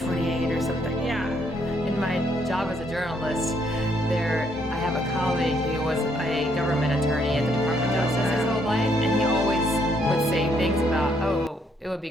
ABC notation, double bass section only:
X:1
M:6/8
L:1/8
Q:3/8=42
K:Am
V:1 name="Double bass section" clef=bass
E,,,3 E,,,3 | A,,,3 C,,3 | D,,3 B,,,3 | A,,,3 D,,3 |]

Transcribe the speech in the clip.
28 or something. Yeah. In my job as a journalist, there I have a colleague who was a government attorney at the Department of Oh, Justice his whole life, and he always would say things about, "Oh, it would be